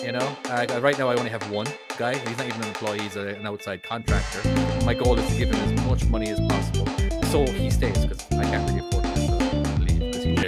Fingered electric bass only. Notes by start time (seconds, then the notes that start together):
4.08 A1
4.45 A1
4.81 G1
5.29 A1
5.65 A1
6.02 A1
6.38 A1
6.74 G1
7.22 A1
7.59 A1
7.95 D2
8.31 D2
8.67 C2
9.16 D2
9.53 D2
9.89 E2
10.25 E2